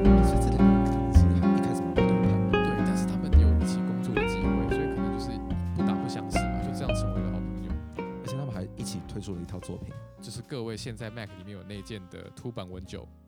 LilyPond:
<<
  \new Staff \with { instrumentName = "Hollow-body jazz guitar" } { \time 4/4 \key bes \minor \tempo 4 = 110 <g g'>4 r2 r8 bes'8~ | bes'8 aes'4 r2 bes'8~ | bes'8 g'4 r2 f''8~ | f''8 ees''4 r4 bes'8 c''4~ |
c''8 r4 c''8 des''4. r8 | r1 | }
  \new Staff \with { instrumentName = "Nylon-string guitar" } { \time 4/4 \key bes \minor << { <g des' f'>4 <g des' f'>4. <g des' f'>4 <ges c' ees'>8~ | <ges c' ees'>4 <ges c' ees'>4. <ges c' ees'>4. | <g des' f'>4 <g des' f'>4 r8 <g des' f'>4 <ges c' ees'>8~ | <ges c' ees'>4 <ges c' ees'>4 r8 <ges c' ees'>4. |
<g des' f'>4 <g des' f'>4 r8 <g des' f'>4 <ges c' ees'>8~ | <ges c' ees'>4 <ges c' ees'>4 r8 <ges c' ees'>4 <ges c' ees'>8 | } \\ { bes,2 f2 | aes,2 ees2 | bes,2 f2 | aes,2 ees2 |
bes,2 f2 | aes,2 ees2 | } >> }
  \new Staff \with { instrumentName = "Upright bass" } { \clef bass \time 4/4 \key bes \minor bes,,8 bes,,4. f,8 r4 bes,,8 | aes,,8 aes,,4. ees,8 r4 aes,,8 | bes,,8 bes,,4. f,8 r4 bes,,8 | aes,,8 aes,,4. ees,8 r4 aes,,8 |
bes,,8 bes,,4. f,8 r4 ees,8 | aes,,8 aes,,4. ees,8 r4 aes,,8 | }
>>